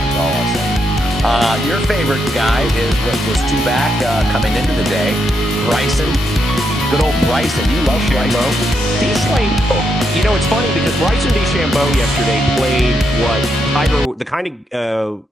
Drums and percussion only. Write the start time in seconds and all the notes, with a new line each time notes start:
0.11 open hi-hat
0.33 open hi-hat
0.55 snare, open hi-hat
0.76 kick, open hi-hat
0.98 kick, open hi-hat
1.09 snare
1.20 kick, open hi-hat
1.42 snare, open hi-hat
1.53 snare
1.63 open hi-hat
1.84 kick, open hi-hat
2.06 open hi-hat
2.27 snare, open hi-hat
2.48 kick, open hi-hat
2.69 kick, open hi-hat
2.92 kick, open hi-hat
3.13 snare, open hi-hat
3.25 snare
3.35 kick, open hi-hat
3.57 open hi-hat
3.78 open hi-hat
4.00 snare, open hi-hat
4.21 kick, open hi-hat
4.43 kick, open hi-hat
4.54 snare
4.64 kick, open hi-hat
4.86 snare, open hi-hat
5.08 open hi-hat
5.29 kick, open hi-hat
5.51 open hi-hat
5.71 snare, open hi-hat
5.93 kick, open hi-hat
6.15 kick, open hi-hat
6.25 snare
6.36 kick, open hi-hat
6.58 snare, open hi-hat
6.69 snare
6.80 open hi-hat
7.01 kick, open hi-hat
7.23 open hi-hat
7.43 snare, open hi-hat
7.65 kick, open hi-hat
7.86 kick, open hi-hat
8.08 kick, open hi-hat
8.30 snare
8.40 snare
8.51 snare
8.62 snare
8.72 kick, crash
9.15 snare, crash
9.37 kick
9.58 kick, crash
10.01 snare, crash
10.23 kick
10.44 crash
10.87 snare, crash
11.08 kick
11.30 kick, crash
11.73 snare, crash
11.94 kick, crash
12.16 crash
12.57 snare, crash
12.79 kick
13.01 kick, crash
13.44 snare, crash
13.85 kick, crash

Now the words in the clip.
That's all I'll say. Uh, your favorite guy is what was two back uh, coming into the day, Bryson. Good old Bryson. You love DeChambeau. Bryson. He played. You know, it's funny because Bryson DeChambeau yesterday played what Tiger, the kind of uh,